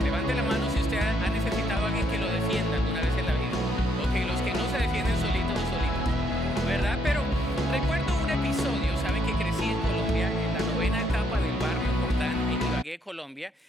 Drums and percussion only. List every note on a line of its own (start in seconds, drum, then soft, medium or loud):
0.01 kick loud
0.01 crash medium
0.51 snare loud
0.51 crash medium
0.76 kick medium
1.01 kick loud
1.01 crash medium
1.26 kick medium
1.52 snare loud
1.52 crash medium
1.77 kick medium
2.02 kick loud
2.02 crash medium
2.53 snare loud
2.53 crash medium
2.78 kick medium
3.03 kick loud
3.03 crash medium
3.28 kick medium
3.53 snare loud
3.53 crash medium
3.79 kick medium
4.04 kick loud
4.04 crash medium
4.55 snare loud
4.55 crash medium
4.80 kick loud
4.93 snare soft
5.05 kick loud
5.05 crash medium
5.30 kick medium
5.56 snare loud
5.56 crash medium
5.81 kick medium
6.06 kick loud
6.06 crash medium
6.57 snare loud
6.57 crash medium
6.82 kick loud
7.07 kick loud
7.07 crash medium
7.32 kick medium
7.58 snare loud
7.58 crash medium
7.83 kick medium
8.08 kick loud
8.08 crash medium
8.59 snare loud
8.59 crash medium
8.84 kick loud
9.09 kick loud
9.09 crash medium
9.34 kick medium
9.59 snare loud
9.59 crash medium
9.84 kick medium
10.09 kick loud
10.09 crash medium
10.59 snare loud
10.59 crash medium
10.85 kick medium
10.98 snare soft
11.10 kick loud
11.10 crash medium
11.35 kick medium
11.60 snare loud
11.60 crash medium
11.85 kick medium
12.10 kick loud
12.10 crash medium
12.61 snare loud
12.61 crash medium